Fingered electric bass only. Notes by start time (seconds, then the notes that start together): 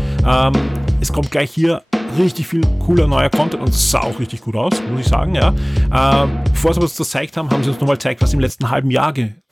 Already playing: C#2
1.09 C#2
2.63 F#1
3.67 G#1
5.07 D2
5.42 C#2
6.67 C#2
8.22 F#1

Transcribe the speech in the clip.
Ähm, es kommt gleich hier richtig viel cooler neuer Content und es sah auch richtig gut aus, muss ich sagen, ja. Äh, bevor sie uns das gezeigt haben, haben sie uns nochmal gezeigt, was sie im letzten halben Jahr ge